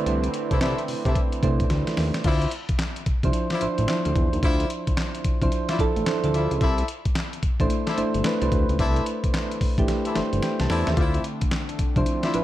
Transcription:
Already playing: analog synth pad D3 A3 C4 E4, synth keys A3 D4 E4 B4 C5 D5
0.06 analog synth bass C2, synth keys A3 D4 E4 C5, closed hi-hat
0.24 closed hi-hat
0.34 closed hi-hat
0.51 analog synth bass C2, horn section E4 A4 C5 D5 E5, kick, closed hi-hat
0.60 analog synth bass C3, horn section E4 A4 C5 D5 E5, snare, clap, closed hi-hat
0.78 closed hi-hat
0.88 analog synth bass C3, open hi-hat
1.05 analog synth bass C3, horn section E4 A4 C5 D5 E5, kick, closed hi-hat
1.15 kick, closed hi-hat
1.32 closed hi-hat
1.43 analog synth bass C2, synth keys A3 D4 E4 C5, kick, closed hi-hat
1.60 kick, closed hi-hat
1.70 analog synth bass D2, snare, closed hi-hat
1.87 snare, closed hi-hat
1.97 analog synth bass D#2, snare, open hi-hat
2.14 snare, closed hi-hat
2.24 analog synth bass D2, horn section E4 F4 C5 D5 E5, kick, closed hi-hat, crash
2.42 closed hi-hat
2.51 closed hi-hat
2.69 analog synth bass C2, kick, closed hi-hat
2.79 snare, clap, closed hi-hat
2.96 closed hi-hat
3.06 analog synth bass C2, kick, closed hi-hat
3.23 analog synth bass C2, synth keys F3 D4 E4 C5, kick, closed hi-hat
3.33 closed hi-hat
3.50 horn section E4 F4 C5 D5 E5, snare, closed hi-hat
3.61 analog synth bass A1, synth keys F3 D4 E4 C5, closed hi-hat
3.78 analog synth bass A1, closed hi-hat
3.88 synth keys F3 D4 E4 C5, snare, clap, closed hi-hat
4.05 analog synth bass D2, synth keys F3 D4 E4 C5, closed hi-hat
4.16 analog synth bass E2, kick, closed hi-hat
4.33 analog synth bass D#2, closed hi-hat
4.42 analog synth bass D2, horn section E4 F4 C5 D5 E5, kick, closed hi-hat
4.60 closed hi-hat
4.70 closed hi-hat
4.87 analog synth bass C2, kick, closed hi-hat
4.97 snare, clap, closed hi-hat
5.15 closed hi-hat
5.24 analog synth bass C2, kick, closed hi-hat
5.42 analog synth bass C2, synth keys F3 D4 E4 C5, kick, closed hi-hat
5.52 closed hi-hat
5.69 horn section E4 F4 C5 D5 E5, snare, closed hi-hat
5.79 analog synth bass A1, synth keys F3 D4 E4 A4, kick, closed hi-hat
5.96 analog synth bass A1, closed hi-hat
6.06 synth keys F3 D4 E4 C5, snare, clap, closed hi-hat
6.24 analog synth bass D2, synth keys F3 D4 E4 A4, closed hi-hat
6.33 analog synth bass D2, horn section E4 F4 C5 D5 E5, closed hi-hat
6.51 analog synth bass C#2, closed hi-hat
6.61 analog synth bass C2, horn section E4 A4 C5 D5 E5, kick, closed hi-hat
6.78 closed hi-hat
6.88 closed hi-hat
7.05 analog synth bass A1, kick, closed hi-hat
7.15 snare, clap, closed hi-hat
7.33 closed hi-hat
7.43 analog synth bass A1, kick, closed hi-hat
7.60 analog synth bass A1, synth keys A3 D4 E4 C5, kick, closed hi-hat
7.70 closed hi-hat
7.87 horn section E4 A4 C5 D5 E5, snare, closed hi-hat
7.97 analog synth bass G1, synth keys A3 D4 E4 C5, closed hi-hat
8.14 analog synth bass G1, closed hi-hat
8.24 synth keys A3 D4 E4 B4, snare, clap, closed hi-hat
8.41 analog synth bass C2, synth keys A3 D4 E4 C5, closed hi-hat
8.52 analog synth bass D2, kick, closed hi-hat
8.69 analog synth bass C#2, closed hi-hat
8.79 analog synth bass C2, horn section E4 A4 C5 D5 E5, kick, closed hi-hat
8.96 closed hi-hat
9.06 closed hi-hat
9.24 analog synth bass A1, kick, closed hi-hat
9.34 snare, clap, closed hi-hat
9.51 closed hi-hat
9.61 analog synth bass A1, kick, open hi-hat
9.78 analog synth bass A1, synth keys A3 D4 E4 G4, kick, closed hi-hat
9.88 snare, closed hi-hat
10.05 horn section E4 A4 C5 D5 E5, closed hi-hat
10.15 analog synth bass G1, synth keys A3 D4 E4 C5, snare, closed hi-hat
10.33 analog synth bass G1, closed hi-hat
10.43 synth keys G5, snare, closed hi-hat
10.60 analog synth bass C2, synth keys A5, snare, closed hi-hat
10.69 analog synth bass E2, horn section E4 A4 C5 D5 E5, snare, open hi-hat
10.87 analog synth bass D#2, synth keys E5, snare, closed hi-hat
10.97 analog synth bass D2, analog synth pad D3 A3 C4 D4, horn section E4 F4 C5 D5 E5, kick, closed hi-hat
11.14 closed hi-hat
11.24 closed hi-hat
11.41 analog synth bass C2, kick, closed hi-hat
11.51 snare, clap, closed hi-hat
11.69 closed hi-hat
11.79 analog synth bass C2, kick, closed hi-hat
11.96 analog synth bass C2, synth keys F3 D4 E4 C5, kick, closed hi-hat
12.06 closed hi-hat
12.23 horn section E4 F4 C5 D5 E5, snare, closed hi-hat
12.34 analog synth bass A1, synth keys F3 D4 E4 B4, closed hi-hat

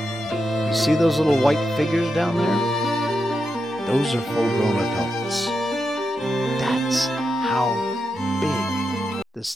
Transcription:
Already playing: cello A2, violin D5 F5
0.29 cello A2, viola F4, violin C5 E5
0.78 viola F4, violin C5
1.27 cello A2, viola F4, violin F5
1.53 violin E5
1.80 viola F4, violin D5
2.33 cello A#2, viola G3, violin D5 A#5
2.58 viola A#3
2.84 viola D4
3.07 viola G4
3.30 viola D4, violin G4
3.45 violin C6
3.54 viola A#3, violin A#5
3.64 violin A5
3.72 violin A#5
3.78 viola G3, violin A5
4.03 viola A#3, violin F5
4.27 cello A#2, viola D4, violin A#4 G5
4.50 viola G4
4.75 viola D4
4.99 viola A#3
5.22 viola G3, violin D5
5.47 viola A#3, violin A#5
5.71 viola D4, violin A5
5.97 viola G4, violin A#5
6.18 cello C3, viola G3, violin C5 A5
6.45 viola A#3
6.70 viola C4
6.95 viola E4
7.17 viola C4, violin G4 A#5
7.43 viola A#3
7.66 viola G3, violin A#4
7.93 viola A#3
8.15 cello G2, viola C4, violin A4 C6
8.43 viola E4
8.69 viola C4
8.93 viola A#3
9.12 violin G4 E6
9.18 viola G3

